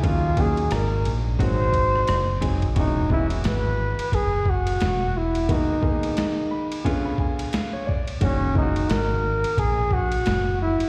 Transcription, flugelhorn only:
X:1
M:4/4
L:1/8
Q:"Swing 16ths" 1/4=88
K:E
V:1 name="Flugelhorn"
^E G ^A z ^B3 z | D E B2 G F2 E | D4 z4 | C D ^A2 G F2 E |]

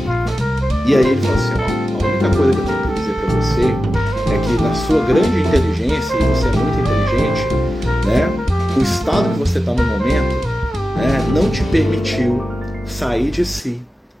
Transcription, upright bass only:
X:1
M:3/4
L:1/8
Q:"Swing" 1/4=185
K:Gdor
V:1 name="Upright bass" clef=bass
B,,,2 C,,2 D,,2 | G,,2 B,,2 A,,2 | G,,2 F,,2 E,, z | D,, z B,,,2 A,,,2 |
G,,,2 A,,,2 E,, z | D,, z F,,2 E,,2 | D,,2 (3C,, B,,, G,,, B,,,2 | G,,,2 A,,,2 C,, z |
B,,,2 D,,2 F,,2 | (3G,, F,, D,, A,,2 F,,2 | D,,2 C,,2 B,,, z | G,,,2 A,,,2 F,,, z |
G,,,6- | G,,,6 |]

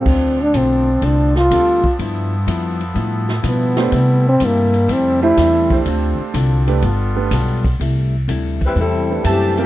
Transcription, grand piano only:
X:1
M:4/4
L:1/8
Q:"Swing" 1/4=124
K:C
V:1 name="Grand piano"
z6 [G,CFA] z | z6 z [A,DGc] | z4 z [A,DGc]2 [A,DGc]- | [A,DGc]2 z [A,DGB] z [A,DGB] z2 |
z4 z [A,DGB]2 [G,CF_B] |]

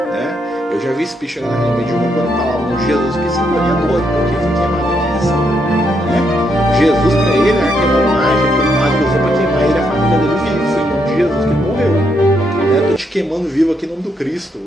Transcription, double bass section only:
X:1
M:3/4
L:1/8
Q:1/4=140
K:Bb
V:1 name="Double bass section" clef=bass
z6 | B,,,2 C,,2 D,,2 | C,,2 D,,2 C,,2 | B,,,2 D,,2 C,,2 |
D,,2 F,,2 E,,2 | [K:Gm] B,,,2 B,,,2 B,,,2 | C,,2 C,,2 C,,2 | C,,2 C,,2 B,,,2 |
D,,2 D,,2 D,,2 | G,,2 G,,2 G,,2 |]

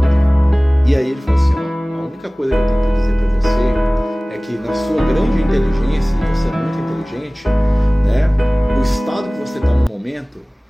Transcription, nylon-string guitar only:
X:1
M:4/4
L:1/16
Q:"Swing 16ths" 1/4=97
K:G#m
V:1 name="Nylon-string guitar"
[E,E]3 [G,G]4- [G,G] [E,E]2 [E,E]3 z3 | z16 | [Dd]3 [=G,=G]4- [G,G] [E,E]2 [E,E]3 z3 | z16 |]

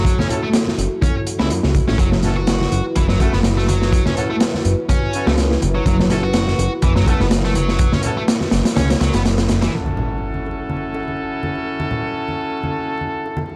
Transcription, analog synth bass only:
X:1
M:4/4
L:1/16
Q:"Swing 16ths" 1/4=124
K:F#m
V:1 name="Analog synth bass" clef=bass
F,,, z4 z F,,, z4 C,, F,, C,,2 A,,, | F,,,6 F,,, z F,,,3 F,,,4- F,,,- | F,,, z4 z F,,, z4 C,,3 F,,,2 | F,,,6 F,,, z F,,,3 F,,,4- F,,,- |
F,,, z4 z F,,, z C,,2 C,, F,,,4- F,,, | z16 | z16 |]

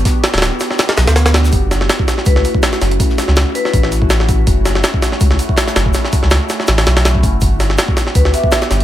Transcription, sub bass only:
X:1
M:4/4
L:1/16
Q:"Swing 16ths" 1/4=163
K:F#phr
V:1 name="Sub bass" clef=bass
z3 D,,,2 z4 z B,,, D,,4- D,, | F,,,4 z4 C,,2 z4 F,,,2 | z3 C,,2 z3 A,,,8 | F,,,4 z4 C,,2 z4 F,,,2 |
z3 C,,2 z3 A,,,2 B,,,4 F,,,2 | G,,,4 z4 D,,2 z4 G,,,2 |]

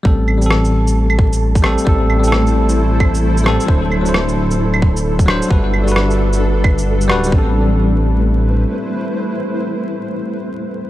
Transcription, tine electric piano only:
X:1
M:4/4
L:1/16
Q:"Swing 16ths" 1/4=132
K:Ador
V:1 name="Tine electric piano"
[G,CA]3 [G,CA]8- [G,CA]3 [G,CA]2 | [G,CA]3 [G,CA]8- [G,CA]3 [G,CA]2 | [F,Dc]3 [F,Dc]8- [F,Dc]3 [F,Dc]2 | [G,FB]3 [G,FB]8- [G,FB]3 [G,FB]2 |
[G,CA]16- | [G,CA]16 |]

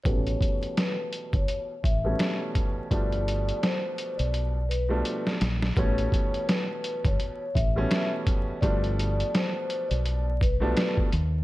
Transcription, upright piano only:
X:1
M:4/4
L:1/16
Q:"Swing 16ths" 1/4=84
K:Am
V:1 name="Upright piano" clef=bass
[B,,E,G,A,^C]8- [B,,E,G,A,C] z2 [B,,E,G,A,C]4- [B,,E,G,A,C] | [B,,F,G,A,D]8- [B,,F,G,A,D] z2 [B,,F,G,A,D]3 z2 | [B,,E,G,A,^C]8- [B,,E,G,A,C] z2 [B,,E,G,A,C]4- [B,,E,G,A,C] | [B,,F,G,A,D]8- [B,,F,G,A,D] z2 [B,,F,G,A,D]3 z2 |]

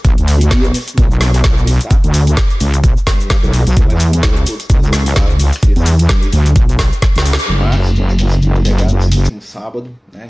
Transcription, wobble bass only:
X:1
M:4/4
L:1/16
Q:"Swing 16ths" 1/4=129
K:C#phr
V:1 name="Wobble bass" clef=bass
B,,, D,,3 B,,,2 z2 B,,,4 B,,,3 z | z D,,3 z2 C,,2 B,,, z4 B,,,2 B,,, | C,, E,,3 C,,2 z2 C,,4 C,,3 z | z E,,3 z2 D,,2 B,,,3 z2 C,,2 z |
F,,,16 |]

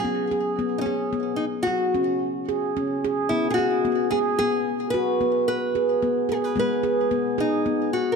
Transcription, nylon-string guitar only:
X:1
M:3/4
L:1/16
Q:1/4=110
K:G#m
V:1 name="Nylon-string guitar"
G4 z3/2 D/2 C4 D2 | F8 z4 | E3/2 G/2 F4 G2 G4 | B4 B6 G B |
B4 z2 D4 F3/2 A/2 |]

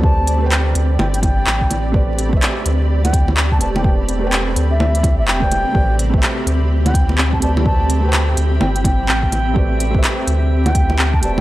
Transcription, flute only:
X:1
M:4/4
L:1/16
Q:"Swing 16ths" 1/4=126
K:Am
V:1 name="Flute"
a3 z4 z g g g6 | z8 z g2 z2 a a g | g z6 e4 e g4- | g2 z6 z g2 z2 a a z |
a3 z4 z g g g6 | z8 z g2 z2 a a g |]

